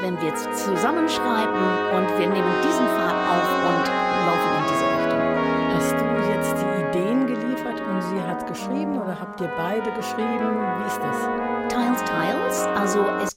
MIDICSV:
0, 0, Header, 1, 6, 480
1, 0, Start_track
1, 0, Key_signature, 5, "minor"
1, 0, Tempo, 790514
1, 1403, Time_signature, 3, 2, 24, 8
1, 1404, Tempo, 768246
1, 3804, Tempo, 810811
1, 5724, Tempo, 789474
1, 8092, End_track
2, 0, Start_track
2, 0, Title_t, "Trumpet"
2, 0, Program_c, 0, 56
2, 90, Note_on_c, 0, 68, 99
2, 208, Note_on_c, 0, 70, 92
2, 217, Note_off_c, 0, 68, 0
2, 448, Note_off_c, 0, 70, 0
2, 457, Note_on_c, 0, 68, 104
2, 509, Note_off_c, 0, 68, 0
2, 572, Note_on_c, 0, 64, 90
2, 689, Note_off_c, 0, 64, 0
2, 691, Note_on_c, 0, 66, 98
2, 922, Note_off_c, 0, 66, 0
2, 925, Note_on_c, 0, 66, 113
2, 1165, Note_on_c, 0, 68, 97
2, 1174, Note_off_c, 0, 66, 0
2, 1395, Note_off_c, 0, 68, 0
2, 1399, Note_on_c, 0, 63, 127
2, 1876, Note_off_c, 0, 63, 0
2, 1886, Note_on_c, 0, 66, 127
2, 2363, Note_on_c, 0, 68, 127
2, 2372, Note_off_c, 0, 66, 0
2, 2835, Note_on_c, 0, 73, 127
2, 2844, Note_off_c, 0, 68, 0
2, 3065, Note_off_c, 0, 73, 0
2, 3069, Note_on_c, 0, 71, 108
2, 3187, Note_off_c, 0, 71, 0
2, 3191, Note_on_c, 0, 68, 92
2, 3300, Note_off_c, 0, 68, 0
2, 3304, Note_on_c, 0, 70, 115
2, 3543, Note_off_c, 0, 70, 0
2, 3547, Note_on_c, 0, 68, 104
2, 3793, Note_off_c, 0, 68, 0
2, 3800, Note_on_c, 0, 70, 104
2, 4030, Note_off_c, 0, 70, 0
2, 4034, Note_on_c, 0, 68, 93
2, 4273, Note_off_c, 0, 68, 0
2, 4279, Note_on_c, 0, 63, 83
2, 5459, Note_off_c, 0, 63, 0
2, 5725, Note_on_c, 0, 71, 90
2, 5966, Note_on_c, 0, 70, 77
2, 5975, Note_off_c, 0, 71, 0
2, 6084, Note_off_c, 0, 70, 0
2, 6088, Note_on_c, 0, 66, 72
2, 6203, Note_off_c, 0, 66, 0
2, 6206, Note_on_c, 0, 68, 88
2, 6325, Note_off_c, 0, 68, 0
2, 6330, Note_on_c, 0, 64, 81
2, 6384, Note_off_c, 0, 64, 0
2, 6450, Note_on_c, 0, 66, 81
2, 6688, Note_off_c, 0, 66, 0
2, 6693, Note_on_c, 0, 66, 88
2, 6935, Note_on_c, 0, 68, 81
2, 6944, Note_off_c, 0, 66, 0
2, 7170, Note_off_c, 0, 68, 0
2, 7174, Note_on_c, 0, 63, 112
2, 7661, Note_on_c, 0, 66, 106
2, 7670, Note_off_c, 0, 63, 0
2, 8092, Note_off_c, 0, 66, 0
2, 8092, End_track
3, 0, Start_track
3, 0, Title_t, "Trombone"
3, 0, Program_c, 1, 57
3, 0, Note_on_c, 1, 59, 78
3, 907, Note_off_c, 1, 59, 0
3, 930, Note_on_c, 1, 63, 83
3, 1394, Note_off_c, 1, 63, 0
3, 1405, Note_on_c, 1, 66, 91
3, 1650, Note_on_c, 1, 64, 104
3, 1660, Note_off_c, 1, 66, 0
3, 1889, Note_off_c, 1, 64, 0
3, 1892, Note_on_c, 1, 63, 108
3, 2126, Note_off_c, 1, 63, 0
3, 2131, Note_on_c, 1, 61, 97
3, 2374, Note_on_c, 1, 60, 87
3, 2383, Note_off_c, 1, 61, 0
3, 2610, Note_on_c, 1, 63, 93
3, 2619, Note_off_c, 1, 60, 0
3, 2836, Note_off_c, 1, 63, 0
3, 2839, Note_on_c, 1, 64, 94
3, 3319, Note_on_c, 1, 61, 87
3, 3328, Note_off_c, 1, 64, 0
3, 3805, Note_off_c, 1, 61, 0
3, 3808, Note_on_c, 1, 61, 71
3, 4108, Note_off_c, 1, 61, 0
3, 4285, Note_on_c, 1, 63, 63
3, 5463, Note_off_c, 1, 63, 0
3, 6207, Note_on_c, 1, 59, 72
3, 6668, Note_off_c, 1, 59, 0
3, 6689, Note_on_c, 1, 58, 72
3, 7180, Note_on_c, 1, 56, 71
3, 7189, Note_off_c, 1, 58, 0
3, 7417, Note_on_c, 1, 60, 76
3, 7426, Note_off_c, 1, 56, 0
3, 7648, Note_off_c, 1, 60, 0
3, 7652, Note_on_c, 1, 63, 83
3, 7882, Note_off_c, 1, 63, 0
3, 7885, Note_on_c, 1, 63, 86
3, 8092, Note_off_c, 1, 63, 0
3, 8092, End_track
4, 0, Start_track
4, 0, Title_t, "Flugelhorn"
4, 0, Program_c, 2, 56
4, 0, Note_on_c, 2, 63, 75
4, 1404, Note_on_c, 2, 60, 87
4, 1414, Note_off_c, 2, 63, 0
4, 2835, Note_on_c, 2, 61, 93
4, 2844, Note_off_c, 2, 60, 0
4, 4590, Note_off_c, 2, 61, 0
4, 4762, Note_on_c, 2, 61, 66
4, 4997, Note_on_c, 2, 59, 54
4, 5006, Note_off_c, 2, 61, 0
4, 5232, Note_off_c, 2, 59, 0
4, 5235, Note_on_c, 2, 58, 54
4, 5479, Note_on_c, 2, 56, 47
4, 5488, Note_off_c, 2, 58, 0
4, 5715, Note_off_c, 2, 56, 0
4, 5718, Note_on_c, 2, 59, 65
4, 7180, Note_on_c, 2, 60, 70
4, 7189, Note_off_c, 2, 59, 0
4, 8092, Note_off_c, 2, 60, 0
4, 8092, End_track
5, 0, Start_track
5, 0, Title_t, "French horn"
5, 0, Program_c, 3, 60
5, 0, Note_on_c, 3, 56, 78
5, 2813, Note_off_c, 3, 56, 0
5, 2838, Note_on_c, 3, 56, 95
5, 5049, Note_off_c, 3, 56, 0
5, 5242, Note_on_c, 3, 55, 53
5, 5510, Note_off_c, 3, 55, 0
5, 5722, Note_on_c, 3, 56, 64
5, 8092, Note_off_c, 3, 56, 0
5, 8092, End_track
6, 0, Start_track
6, 0, Title_t, "Tuba"
6, 0, Program_c, 4, 58
6, 0, Note_on_c, 4, 44, 80
6, 1379, Note_off_c, 4, 44, 0
6, 1406, Note_on_c, 4, 42, 88
6, 2813, Note_off_c, 4, 42, 0
6, 2839, Note_on_c, 4, 40, 102
6, 4087, Note_off_c, 4, 40, 0
6, 4282, Note_on_c, 4, 39, 60
6, 5507, Note_off_c, 4, 39, 0
6, 5723, Note_on_c, 4, 44, 66
6, 7153, Note_off_c, 4, 44, 0
6, 7179, Note_on_c, 4, 42, 76
6, 8092, Note_off_c, 4, 42, 0
6, 8092, End_track
0, 0, End_of_file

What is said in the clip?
wenn wir jetzt zusammenschreiben und wir nehmen diesen Pfad auf und laufen in diese Richtung? Hast du jetzt die Ideen geliefert und sie hat geschrieben oder habt ihr beide geschrieben? Wie ist das? Teils, teils. Also es